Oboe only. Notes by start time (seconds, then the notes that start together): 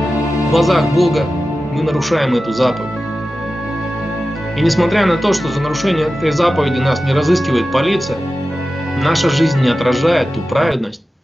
1.89 D5
2.25 E5
2.96 C#5
4.36 B4
5.40 A4
6.08 E5
6.43 F#5
7.13 C#5
8.50 B4
9.55 A4
10.59 C#5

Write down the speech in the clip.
в глазах Бога мы нарушаем эту заповедь. И несмотря на то, что за нарушение этой заповеди нас не разыскивает полиция, наша жизнь не отражает ту праведность,